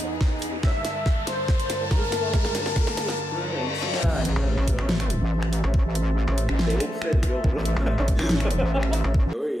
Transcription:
0.00 0.60 E2 medium
0.00 0.60 E3 medium
0.00 0.60 B3 medium
0.00 0.55 D#4 loud
0.00 0.60 G#4 medium
0.00 riser medium
0.21 kick loud
0.21 snare medium
0.42 open hi-hat medium
0.63 4.00 G2 medium
0.63 4.00 D3 medium
0.63 4.00 A#3 medium
0.63 1.19 E5 loud
0.63 4.00 A5 medium
0.63 kick loud
0.63 snare medium
0.85 snare medium
0.85 closed hi-hat medium
1.06 kick loud
1.06 snare medium
1.27 1.83 C5 loud
1.27 snare medium
1.27 closed hi-hat medium
1.48 kick loud
1.48 snare medium
1.60 closed hi-hat soft
1.70 snare medium
1.70 closed hi-hat medium
1.91 3.19 A#4 loud
1.91 kick loud
1.91 snare medium
2.12 snare medium
2.12 open hi-hat medium
2.33 kick loud
2.33 snare medium
2.45 snare medium
2.55 snare medium
2.55 closed hi-hat medium
2.66 snare medium
2.76 kick loud
2.76 snare medium
2.87 snare medium
2.97 snare loud
2.97 closed hi-hat medium
3.08 snare medium
3.19 reverse cymbal medium
3.82 snare medium
3.94 snare medium
4.04 4.34 A1 loud
4.04 9.33 A3 medium
4.04 9.33 A4 medium
4.04 9.33 C5 medium
4.04 9.33 E5 medium
4.04 kick loud
4.04 crash loud
4.04 impact medium
4.25 closed hi-hat medium
4.36 4.56 A1 medium
4.57 4.77 A1 loud
4.68 kick medium
4.68 closed hi-hat medium
4.79 5.19 A1 loud
4.79 finger snap soft
4.89 snare loud
5.00 finger snap soft
5.00 closed hi-hat soft
5.10 closed hi-hat medium
5.21 5.62 A1 loud
5.43 finger snap soft
5.53 open hi-hat medium
5.64 5.83 A1 medium
5.74 kick loud
5.85 6.26 A1 loud
5.95 closed hi-hat medium
6.28 6.47 A1 loud
6.38 closed hi-hat medium
6.49 6.79 A1 medium
6.49 finger snap medium
6.59 snare loud
6.70 closed hi-hat soft
6.80 finger snap soft
6.80 closed hi-hat medium
7.02 finger snap medium
7.13 kick loud
7.23 finger snap soft
7.23 kick medium
7.23 open hi-hat medium
7.44 7.75 A1 loud
7.44 kick loud
7.65 closed hi-hat medium
7.77 7.96 A1 loud
7.98 8.17 A1 loud
8.08 kick medium
8.08 closed hi-hat medium
8.19 8.60 A1 loud
8.19 finger snap medium
8.29 snare loud
8.40 finger snap medium
8.40 closed hi-hat soft
8.51 closed hi-hat medium
8.62 9.02 A1 loud
8.83 finger snap medium
8.93 open hi-hat medium
9.04 9.24 A1 medium
9.14 kick loud
9.26 9.33 A1 loud

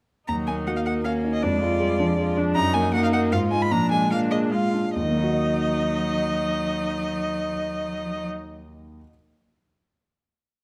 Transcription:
0.28 1.39 D#2 soft
0.28 0.69 F#3 soft
0.28 1.06 D#4 soft
0.28 0.35 A#5 medium
0.47 0.78 A#3 soft
0.47 0.55 G#5 medium
0.67 1.04 A#3 soft
0.67 0.98 F#4 soft
0.67 0.71 F#5 medium
0.76 0.80 F5 medium
0.86 1.17 A#4 soft
0.86 0.93 F#5 medium
1.04 1.44 A#3 soft
1.04 1.44 C#4 soft
1.04 1.36 F#4 soft
1.04 1.12 F5 medium
1.23 1.43 D#4 soft
1.33 1.44 D#5 medium
1.42 2.53 F2 medium
1.42 1.82 G#3 soft
1.42 1.61 D4 soft
1.42 2.37 D5 medium
1.61 1.92 G#3 soft
1.61 2.17 F4 soft
1.80 1.99 G3 soft
1.80 2.10 G#4 soft
1.99 2.18 F3 soft
1.99 2.30 D4 soft
2.18 2.57 F3 soft
2.18 2.39 F4 medium
2.18 2.49 G#4 soft
2.37 2.56 D4 soft
2.37 2.57 D4 medium
2.55 3.30 F#2 medium
2.55 2.93 F#3 medium
2.55 2.93 D#4 medium
2.55 2.75 A#5 medium
2.74 3.05 A#3 soft
2.74 2.93 G#5 medium
2.93 3.34 A#3 medium
2.93 3.33 D#4 medium
2.93 3.24 F#4 soft
2.93 3.03 F#5 medium
3.04 3.08 F5 medium
3.12 3.32 A#4 medium
3.12 3.21 F#5 medium
3.32 3.70 G#2 medium
3.32 3.72 G#3 medium
3.32 3.73 F4 soft
3.32 3.40 F5 medium
3.52 3.69 D#4 soft
3.52 3.69 F4 soft
3.52 3.63 G#5 medium
3.62 3.73 B5 medium
3.70 4.92 A#2 medium
3.70 4.12 F3 soft
3.70 4.10 D4 soft
3.70 3.90 A#5 medium
3.91 4.23 G#3 soft
3.91 4.11 G#5 medium
4.10 4.53 A#3 soft
4.10 4.53 D4 soft
4.10 4.44 F4 soft
4.10 4.19 F5 medium
4.31 4.65 G#4 soft
4.31 4.39 D#5 medium
4.51 4.74 G#3 soft
4.51 4.73 F4 soft
4.51 4.87 F4 soft
4.51 4.94 F5 medium
4.74 4.95 D4 soft
4.95 8.97 D#2 soft
4.95 8.27 F#3 soft
4.95 8.27 D#4 medium
4.95 8.26 D#5 medium
5.03 9.00 D#3 soft
5.10 9.04 A#3 soft
5.17 9.07 D#4 soft
5.24 9.11 F#4 soft
5.31 9.14 D#5 soft

